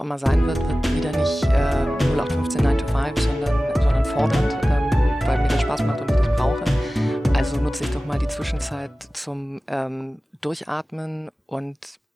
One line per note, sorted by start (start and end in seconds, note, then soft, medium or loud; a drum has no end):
0.26 0.38 E1 loud
0.26 0.46 B3 loud
0.26 0.46 E4 loud
0.26 0.46 G#4 loud
0.26 kick loud
0.26 closed hi-hat medium
0.55 0.67 E1 loud
0.55 0.75 B3 medium
0.55 0.75 E4 medium
0.55 0.75 G#4 medium
0.55 closed hi-hat medium
0.70 0.82 E1 loud
0.84 0.96 E1 loud
0.84 1.05 B3 medium
0.84 1.04 E4 medium
0.84 1.05 G#4 loud
0.84 snare loud
0.84 closed hi-hat medium
1.13 1.25 E2 loud
1.13 1.34 B3 medium
1.13 1.34 E4 medium
1.13 1.34 G#4 medium
1.13 1.26 D5 medium
1.13 closed hi-hat medium
1.42 1.63 B3 medium
1.42 1.63 E4 medium
1.42 1.63 G#4 medium
1.42 1.88 E5 loud
1.42 kick loud
1.42 closed hi-hat medium
1.57 1.69 E1 medium
1.71 1.84 E1 loud
1.71 1.92 B3 loud
1.71 1.92 E4 medium
1.71 1.92 G#4 loud
1.71 closed hi-hat medium
1.86 2.02 C#5 medium
2.00 2.13 E1 loud
2.00 2.21 B3 loud
2.00 2.21 E4 medium
2.00 2.21 G#4 loud
2.00 2.44 B4 medium
2.00 snare loud
2.00 closed hi-hat medium
2.00 mid tom medium
2.30 2.42 E2 medium
2.30 2.50 B3 medium
2.30 2.50 E4 medium
2.30 2.50 G#4 medium
2.30 closed hi-hat medium
2.59 2.71 A1 loud
2.59 2.79 C#4 loud
2.59 2.79 E4 loud
2.59 2.79 A4 loud
2.59 kick loud
2.59 closed hi-hat medium
2.88 3.00 A1 medium
2.88 3.08 C#4 medium
2.88 3.08 E4 medium
2.88 3.08 A4 loud
2.88 closed hi-hat medium
3.17 3.29 A1 loud
3.17 3.38 C#4 medium
3.17 3.38 E4 medium
3.17 3.38 A4 loud
3.17 snare loud
3.17 closed hi-hat medium
3.46 3.58 A1 medium
3.46 3.67 C#4 medium
3.46 3.67 E4 medium
3.46 3.67 G#4 medium
3.46 3.77 D5 medium
3.46 closed hi-hat medium
3.75 3.96 C#4 medium
3.75 3.96 E4 medium
3.75 3.96 A4 medium
3.75 4.19 E5 medium
3.75 kick loud
3.75 closed hi-hat medium
3.90 4.02 A1 medium
4.04 4.25 C#4 loud
4.04 4.25 E4 medium
4.04 4.25 A4 loud
4.04 closed hi-hat medium
4.19 4.31 A2 medium
4.19 4.35 C#5 medium
4.33 4.46 A1 loud
4.33 4.54 C#4 loud
4.33 4.54 E4 medium
4.33 4.54 A4 loud
4.33 4.64 F#5 loud
4.33 snare loud
4.33 closed hi-hat medium
4.33 mid tom loud
4.63 4.75 A1 loud
4.63 4.83 C#4 medium
4.63 4.83 E4 medium
4.63 4.83 A4 medium
4.63 4.93 G#5 loud
4.63 kick medium
4.63 closed hi-hat medium
4.92 5.04 A1 loud
4.92 5.12 D4 loud
4.92 5.12 F#4 medium
4.92 5.12 B4 loud
4.92 5.20 A5 loud
4.92 kick loud
4.92 closed hi-hat medium
5.21 5.33 A1 loud
5.21 5.41 D4 medium
5.21 5.41 F#4 medium
5.21 5.41 B4 medium
5.21 5.63 F#5 loud
5.21 closed hi-hat medium
5.36 5.48 A1 medium
5.50 5.62 A1 medium
5.50 5.71 D4 medium
5.50 5.71 F#4 medium
5.50 5.70 G#4 medium
5.50 snare loud
5.50 closed hi-hat medium
5.63 5.79 E5 loud
5.79 5.91 A2 loud
5.79 6.00 D4 medium
5.79 6.00 F#4 medium
5.79 6.00 B4 medium
5.79 6.08 E5 loud
5.79 closed hi-hat medium
6.08 6.29 D4 medium
6.08 6.29 F#4 medium
6.08 6.29 B4 medium
6.08 6.63 D5 medium
6.08 kick loud
6.08 closed hi-hat medium
6.23 6.35 A1 loud
6.38 6.50 A1 loud
6.38 6.58 D4 loud
6.38 6.58 F#4 medium
6.38 6.58 B4 loud
6.38 closed hi-hat medium
6.67 6.79 A1 loud
6.67 6.87 D4 medium
6.67 6.87 F#4 medium
6.67 6.87 B4 loud
6.67 snare loud
6.67 closed hi-hat medium
6.67 mid tom medium
6.96 7.08 A2 loud
6.96 7.16 D4 medium
6.96 7.16 F#4 medium
6.96 7.16 A4 loud
6.96 closed hi-hat medium
7.25 7.37 B1 loud
7.25 7.45 C#4 loud
7.25 7.45 D4 loud
7.25 7.45 B4 loud
7.25 kick loud
7.25 closed hi-hat medium
7.54 7.66 B1 loud
7.54 7.74 C#4 medium
7.54 7.74 D4 medium
7.54 7.74 B4 loud
7.54 closed hi-hat medium
7.83 7.95 B1 loud
7.83 8.03 C#4 medium
7.83 8.04 D4 medium
7.83 8.04 F#4 loud
7.83 snare loud
7.83 closed hi-hat medium
8.12 8.24 B1 loud
8.12 8.33 C#4 medium
8.12 8.33 D4 medium
8.12 8.33 B4 medium
8.12 8.43 D5 loud
8.12 kick loud
8.12 closed hi-hat medium
8.41 8.62 C#4 medium
8.41 8.62 D4 medium
8.41 8.62 B4 medium
8.41 9.01 E5 loud
8.41 kick loud
8.41 closed hi-hat medium
8.56 8.68 B1 loud
8.70 8.91 C#4 loud
8.70 8.91 D4 medium
8.70 8.91 B4 loud
8.70 closed hi-hat medium
8.70 mid tom medium
8.85 8.97 B2 medium
9.00 9.12 B1 loud
9.00 9.20 C#4 medium
9.00 9.20 D4 medium
9.00 9.20 B4 loud
9.00 9.44 D5 medium
9.00 closed hi-hat medium
9.00 high tom medium
9.29 9.41 B1 medium
9.29 9.49 C#4 medium
9.29 9.49 D4 medium
9.29 9.49 B4 medium
9.29 closed hi-hat medium
9.29 mid tom medium
9.44 floor tom medium